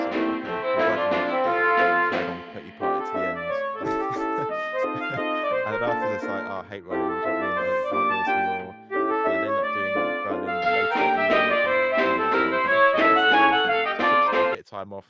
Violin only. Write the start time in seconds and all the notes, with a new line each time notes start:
Already playing: D4
0.13 C4
0.44 C4
0.64 E4
0.79 A4
0.94 F4
1.11 F4
1.28 E4
1.44 A4
10.47 A4
10.63 A4
10.91 A#4
10.98 A#4
11.15 G4
11.31 G4
11.50 F4
11.67 E4
11.93 G4
11.99 E4
12.17 C4
12.33 E4
12.50 E4
12.67 E4
12.94 F#4
13.03 A4
13.21 A4
13.36 C#5
13.53 A4
13.70 A4
13.85 G4
14.02 F4
14.26 D#4
14.34 F4
14.51 A4